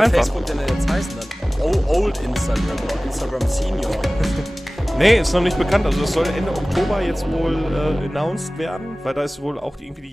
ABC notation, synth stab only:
X:1
M:4/4
L:1/16
Q:"Swing 16ths" 1/4=143
K:F#m
V:1 name="Synth stab"
z6 [F,Cc] z8 z | z6 [F,Cc] z8 z | z6 [F,Cc] z8 z | z6 [F,Cc] z4 [F,Cc] z4 |
[F,Cc]16- | [F,Cc]16 |]